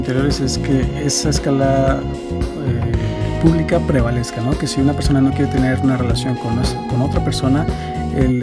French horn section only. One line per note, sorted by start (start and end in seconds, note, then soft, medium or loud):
0.00 2.90 C#3 medium
0.00 2.90 G#3 medium
0.00 2.90 B3 medium
0.00 2.90 F4 medium
2.92 3.98 D#3 medium
2.92 3.97 G#3 medium
2.92 5.02 B3 medium
2.92 3.98 F#4 medium
3.98 5.03 C#3 medium
3.98 5.03 G#3 medium
3.98 6.08 G#4 medium
5.04 6.09 C#3 medium
5.04 6.09 F#3 medium
5.04 7.13 A#3 medium
6.10 8.19 D#3 medium
6.10 8.32 B3 medium
6.10 7.15 F#4 medium
7.16 8.32 G#3 medium
7.16 8.20 F#4 medium
8.22 8.32 C#3 medium
8.22 8.32 G#4 medium